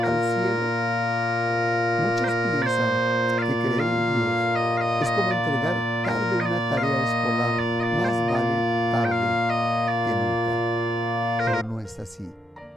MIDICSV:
0, 0, Header, 1, 2, 480
1, 0, Start_track
1, 0, Key_signature, -2, "major"
1, 0, Tempo, 759494
1, 9, Time_signature, 3, 2, 24, 8
1, 7342, End_track
2, 0, Start_track
2, 0, Title_t, "Bagpipes"
2, 0, Program_c, 0, 109
2, 0, Note_on_c, 0, 46, 89
2, 0, Note_on_c, 0, 58, 89
2, 0, Note_on_c, 0, 65, 89
2, 21, Note_on_c, 0, 70, 87
2, 1416, Note_off_c, 0, 70, 0
2, 1416, Note_on_c, 0, 72, 91
2, 1443, Note_off_c, 0, 72, 0
2, 1443, Note_on_c, 0, 70, 91
2, 1656, Note_off_c, 0, 70, 0
2, 1656, Note_on_c, 0, 74, 112
2, 1682, Note_off_c, 0, 74, 0
2, 1682, Note_on_c, 0, 72, 112
2, 2138, Note_off_c, 0, 72, 0
2, 2138, Note_on_c, 0, 77, 93
2, 2161, Note_off_c, 0, 77, 0
2, 2161, Note_on_c, 0, 74, 93
2, 2396, Note_off_c, 0, 74, 0
2, 2396, Note_on_c, 0, 77, 108
2, 2877, Note_off_c, 0, 77, 0
2, 2877, Note_on_c, 0, 75, 96
2, 3014, Note_off_c, 0, 75, 0
2, 3014, Note_on_c, 0, 77, 68
2, 3037, Note_off_c, 0, 77, 0
2, 3037, Note_on_c, 0, 75, 109
2, 3175, Note_off_c, 0, 75, 0
2, 3175, Note_on_c, 0, 74, 83
2, 3197, Note_off_c, 0, 74, 0
2, 3197, Note_on_c, 0, 75, 113
2, 3356, Note_off_c, 0, 75, 0
2, 3356, Note_on_c, 0, 74, 86
2, 3820, Note_off_c, 0, 74, 0
2, 3820, Note_on_c, 0, 77, 92
2, 3844, Note_off_c, 0, 77, 0
2, 3844, Note_on_c, 0, 70, 92
2, 4047, Note_off_c, 0, 70, 0
2, 4047, Note_on_c, 0, 75, 73
2, 4080, Note_off_c, 0, 75, 0
2, 4080, Note_on_c, 0, 74, 96
2, 4280, Note_off_c, 0, 74, 0
2, 4280, Note_on_c, 0, 77, 84
2, 4316, Note_off_c, 0, 77, 0
2, 4316, Note_on_c, 0, 75, 101
2, 4795, Note_off_c, 0, 75, 0
2, 4795, Note_on_c, 0, 74, 88
2, 4930, Note_off_c, 0, 74, 0
2, 4930, Note_on_c, 0, 75, 67
2, 4947, Note_off_c, 0, 75, 0
2, 4947, Note_on_c, 0, 74, 100
2, 5085, Note_off_c, 0, 74, 0
2, 5085, Note_on_c, 0, 72, 58
2, 5109, Note_off_c, 0, 72, 0
2, 5109, Note_on_c, 0, 74, 87
2, 5236, Note_off_c, 0, 74, 0
2, 5236, Note_on_c, 0, 75, 70
2, 5278, Note_off_c, 0, 75, 0
2, 5278, Note_on_c, 0, 74, 94
2, 5717, Note_off_c, 0, 74, 0
2, 5717, Note_on_c, 0, 79, 86
2, 5760, Note_off_c, 0, 79, 0
2, 5760, Note_on_c, 0, 77, 102
2, 6000, Note_off_c, 0, 77, 0
2, 6000, Note_on_c, 0, 75, 99
2, 6245, Note_off_c, 0, 75, 0
2, 6245, Note_on_c, 0, 74, 76
2, 7201, Note_off_c, 0, 74, 0
2, 7201, Note_on_c, 0, 70, 96
2, 7251, Note_off_c, 0, 70, 0
2, 7251, Note_on_c, 0, 72, 86
2, 7291, Note_off_c, 0, 72, 0
2, 7291, Note_on_c, 0, 70, 95
2, 7342, Note_off_c, 0, 46, 0
2, 7342, Note_off_c, 0, 58, 0
2, 7342, Note_off_c, 0, 65, 0
2, 7342, Note_off_c, 0, 70, 0
2, 7342, End_track
0, 0, End_of_file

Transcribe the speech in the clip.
al cielo? Muchos piensan que creer en Dios es como entregar tarde una tarea escolar, más vale tarde que nunca. Pero no es así.